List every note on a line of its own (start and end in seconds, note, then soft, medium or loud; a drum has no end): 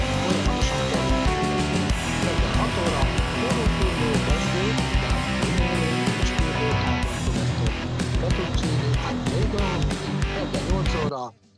0.00 0.19 G1 loud
0.00 0.60 G2 loud
0.00 0.59 D3 loud
0.00 0.60 G3 loud
0.00 0.30 C4 medium
0.13 crash medium
0.30 0.40 G2 medium
0.30 snare loud
0.30 crash medium
0.46 0.56 E2 loud
0.46 0.66 B3 medium
0.46 kick medium
0.46 crash medium
0.60 0.72 C2 medium
0.60 1.24 C3 medium
0.60 1.25 G3 loud
0.60 1.25 C4 loud
0.60 kick loud
0.60 crash loud
0.64 0.95 C4 medium
0.78 0.88 C2 loud
0.78 crash medium
0.93 1.04 C2 loud
0.93 1.09 E4 loud
0.93 snare loud
0.93 crash medium
1.09 1.20 C3 loud
1.09 1.25 E4 loud
1.09 kick medium
1.09 crash medium
1.25 1.36 D2 loud
1.25 1.89 D3 loud
1.25 1.89 A3 loud
1.25 1.90 D4 loud
1.25 1.71 F#4 loud
1.25 kick loud
1.25 snare medium
1.42 1.52 D2 loud
1.42 snare medium
1.58 1.69 D2 medium
1.58 snare loud
1.74 1.85 F#2 medium
1.74 snare loud
1.89 2.01 E1 loud
1.89 2.06 E2 medium
1.89 2.05 B2 loud
1.89 2.05 E3 loud
1.89 kick loud
1.89 crash loud
2.06 2.17 E1 medium
2.06 2.21 E2 medium
2.06 2.20 B2 loud
2.06 2.22 E3 loud
2.21 2.33 E1 medium
2.21 2.37 E2 medium
2.21 2.37 B2 loud
2.21 2.38 E3 loud
2.21 snare loud
2.21 open hi-hat medium
2.38 2.49 E1 loud
2.38 2.52 E2 medium
2.38 2.52 B2 medium
2.38 2.54 E3 loud
2.38 kick medium
2.53 2.65 G1 loud
2.53 2.70 E2 loud
2.53 2.69 B2 loud
2.53 2.69 E3 loud
2.53 kick loud
2.53 open hi-hat medium
2.69 2.82 E1 medium
2.69 2.84 E2 medium
2.69 2.84 B2 medium
2.69 2.86 E3 loud
2.85 2.98 E1 medium
2.85 3.02 E2 medium
2.85 3.02 B2 medium
2.85 3.02 E3 medium
2.85 snare loud
2.85 open hi-hat medium
3.02 3.13 E1 loud
3.02 3.16 E2 medium
3.02 3.17 B2 medium
3.02 3.18 E3 loud
3.02 kick medium
3.18 3.29 E1 loud
3.18 3.34 E2 medium
3.18 3.34 B2 medium
3.18 3.34 E3 loud
3.18 kick loud
3.18 open hi-hat medium
3.34 3.46 E2 loud
3.34 3.49 E2 medium
3.34 3.49 B2 medium
3.34 3.50 E3 medium
3.50 3.62 D2 loud
3.50 3.66 E2 medium
3.50 3.66 B2 medium
3.50 3.65 E3 loud
3.50 snare loud
3.50 open hi-hat medium
3.66 3.77 E2 loud
3.66 3.80 E2 medium
3.66 3.80 B2 medium
3.66 3.81 E3 loud
3.66 kick medium
3.81 3.93 E1 medium
3.81 3.97 E2 medium
3.81 3.97 B2 loud
3.81 3.96 E3 loud
3.81 kick loud
3.81 open hi-hat medium
3.97 4.09 E1 loud
3.97 4.12 E2 medium
3.97 4.13 B2 medium
3.97 4.13 E3 medium
4.13 4.25 B1 medium
4.13 4.29 E2 medium
4.13 4.29 B2 medium
4.13 4.29 E3 medium
4.13 snare loud
4.13 open hi-hat medium
4.29 4.41 C2 medium
4.29 4.45 C3 medium
4.29 4.45 G3 loud
4.29 4.44 C4 loud
4.29 kick loud
4.29 crash loud
4.46 4.57 C2 loud
4.46 4.60 C3 medium
4.46 4.60 G3 loud
4.46 4.61 C4 loud
4.61 4.73 C2 loud
4.61 4.78 C3 medium
4.61 4.78 G3 medium
4.61 4.77 C4 medium
4.78 4.89 C2 medium
4.78 4.93 C3 medium
4.78 4.93 G3 medium
4.78 4.94 C4 loud
4.78 snare loud
4.78 open hi-hat medium
4.94 5.05 C2 loud
4.94 5.10 C3 medium
4.94 5.10 G3 medium
4.94 5.09 C4 loud
4.94 kick medium
5.10 5.21 E2 medium
5.10 5.25 C3 medium
5.10 5.25 G3 medium
5.10 5.26 C4 loud
5.10 kick loud
5.10 open hi-hat medium
5.26 5.37 C2 medium
5.26 5.42 C3 medium
5.26 5.42 G3 medium
5.26 5.42 C4 medium
5.42 5.53 A#1 loud
5.42 5.58 C3 medium
5.42 5.58 G3 medium
5.42 5.58 C4 medium
5.42 snare loud
5.42 open hi-hat medium
5.58 5.69 B1 loud
5.58 5.75 B2 medium
5.58 5.74 F#3 loud
5.58 5.74 B3 loud
5.58 kick loud
5.74 5.85 B1 loud
5.74 5.90 B2 medium
5.74 5.90 F#3 medium
5.74 5.91 B3 loud
5.74 open hi-hat medium
5.90 6.01 B2 loud
5.90 6.07 B2 medium
5.90 6.06 F#3 medium
5.90 6.06 B3 loud
6.06 6.18 A2 medium
6.06 6.21 B2 medium
6.06 6.22 F#3 medium
6.06 6.22 B3 loud
6.06 snare loud
6.06 open hi-hat medium
6.22 6.37 B2 medium
6.22 6.33 B2 medium
6.22 6.37 F#3 medium
6.22 6.37 B3 loud
6.22 kick medium
6.38 6.49 B1 loud
6.38 6.54 B2 medium
6.38 6.54 F#3 loud
6.38 6.54 B3 loud
6.38 kick loud
6.38 snare medium
6.55 6.66 B1 loud
6.55 6.69 B2 medium
6.55 6.69 F#3 medium
6.55 6.69 B3 medium
6.70 6.82 B1 medium
6.70 6.84 B2 medium
6.70 6.85 F#3 medium
6.70 6.85 B3 loud
6.70 mid tom medium
6.85 7.01 B2 medium
6.85 6.97 B2 medium
6.85 7.01 F#3 medium
6.85 7.01 B3 loud
6.85 floor tom loud
7.02 7.18 E1 medium
7.02 7.16 E2 medium
7.02 7.17 B2 loud
7.02 7.18 E3 loud
7.02 kick loud
7.02 crash loud
7.02 crash medium
7.17 7.34 E1 medium
7.17 7.32 E2 medium
7.17 7.33 B2 medium
7.27 kick medium
7.34 7.50 E1 medium
7.34 7.49 E2 medium
7.34 7.49 B2 medium
7.34 snare loud
7.34 crash medium
7.50 7.65 E2 medium
7.50 7.66 E2 medium
7.50 7.65 B2 medium
7.66 7.97 E1 loud
7.66 7.81 E2 loud
7.66 7.81 B2 loud
7.66 7.82 E3 loud
7.66 kick loud
7.66 crash medium
7.82 7.97 E2 medium
7.82 7.97 B2 medium
7.98 8.14 E1 medium
7.98 8.13 E2 medium
7.98 8.13 B2 medium
7.98 snare loud
7.98 crash medium
8.14 8.30 E1 medium
8.14 8.29 E2 medium
8.14 8.29 B2 medium
8.14 kick medium
8.30 8.46 E1 loud
8.30 8.45 E2 medium
8.30 8.45 B2 medium
8.30 8.46 E3 loud
8.30 kick loud
8.30 crash medium
8.46 8.62 E1 loud
8.46 8.61 E2 medium
8.46 8.61 B2 medium
8.54 kick medium
8.63 8.78 E1 loud
8.63 8.78 E2 medium
8.63 8.77 B2 medium
8.63 snare loud
8.63 crash medium
8.79 8.93 E2 loud
8.79 8.93 E2 medium
8.79 8.94 B2 medium
8.94 9.24 E1 loud
8.94 9.09 E2 medium
8.94 9.09 B2 loud
8.94 9.10 E3 loud
8.94 kick loud
8.94 crash medium
9.10 9.25 E2 medium
9.10 9.25 B2 medium
9.26 9.42 E1 medium
9.26 9.41 E2 medium
9.26 9.41 B2 medium
9.26 snare loud
9.26 crash medium
9.42 9.58 F#1 medium
9.42 9.57 E2 medium
9.42 9.57 B2 medium
9.42 kick medium
9.58 9.74 G1 loud
9.58 9.73 G2 medium
9.58 9.73 D3 loud
9.58 9.74 G3 loud
9.58 kick loud
9.58 crash medium
9.74 9.90 G1 medium
9.74 9.89 G2 medium
9.74 9.89 D3 medium
9.82 kick medium
9.90 10.06 G1 medium
9.90 10.05 G2 medium
9.90 10.05 D3 medium
9.90 snare loud
9.90 crash medium
10.07 10.21 G2 medium
10.07 10.22 G2 loud
10.07 10.21 D3 medium
10.22 10.53 G1 medium
10.22 10.37 G2 loud
10.22 10.38 D3 loud
10.22 10.38 G3 loud
10.22 kick loud
10.22 crash medium
10.38 10.53 G2 medium
10.38 10.53 D3 medium
10.54 10.69 G1 medium
10.54 10.69 G2 medium
10.54 10.69 D3 medium
10.54 snare loud
10.54 crash medium
10.70 10.86 G1 medium
10.70 10.85 G2 medium
10.70 10.85 D3 medium
10.70 kick medium
10.86 11.02 B1 medium
10.86 11.00 B2 loud
10.86 11.00 F#3 medium
10.86 11.02 B3 loud
10.86 kick loud
10.86 crash medium
11.01 11.09 B1 medium
11.01 11.09 B2 medium
11.01 11.09 F#3 medium